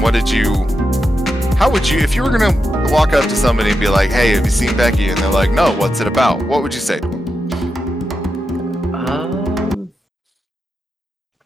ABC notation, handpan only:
X:1
M:4/4
L:1/16
Q:"Swing 16ths" 1/4=123
K:Fm
V:1 name="Handpan"
G z E G z F B, z C C z G B, z c E | z2 d D z G e z G e E A B, z B E | B z G B z A D z E E D B A d E B | z16 |
z16 |]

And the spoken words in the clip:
What did you? How would you if you were gonna walk up to somebody and be like, "Hey, have you seen Becky?" and they're like, "No, what's it about?" What would you say to them? Um,